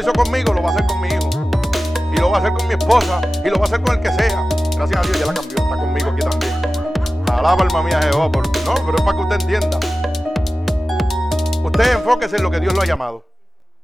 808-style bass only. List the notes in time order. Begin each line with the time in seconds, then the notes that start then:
0.15 D#2
0.36 F#2
0.47 D#2
0.78 D#2
1.10 D#2
1.32 D#3
1.42 D#2
1.53 A#2
1.64 D#2
2.17 D#2
3.55 D#2
3.76 F2
3.87 D#2
4.19 D#2
4.40 D2
4.51 D#2
4.93 D#2
5.04 D#2
5.25 F#3
5.57 D#2
6.95 D#2
7.17 F#2
7.27 D#2
7.59 D#2
7.91 D#2
8.12 D#3
8.23 D#2
8.34 A#2
8.44 D#2
8.98 D#2
10.36 D#2
10.57 F2
10.68 D#2
11.00 D#2
11.21 D2
11.32 D#2
11.74 D#2
11.85 D#2
12.38 D#2
12.70 D#2
12.91 D2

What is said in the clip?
hizo conmigo, lo va a hacer con mi hijo. Y lo va a hacer con mi esposa. Y lo va a hacer con el que sea. Gracias a Dios ya la cambió. Está conmigo aquí también. Alaba alma mía Jehová. No, pero es para que usted entienda. Usted enfóquese en lo que Dios lo ha llamado.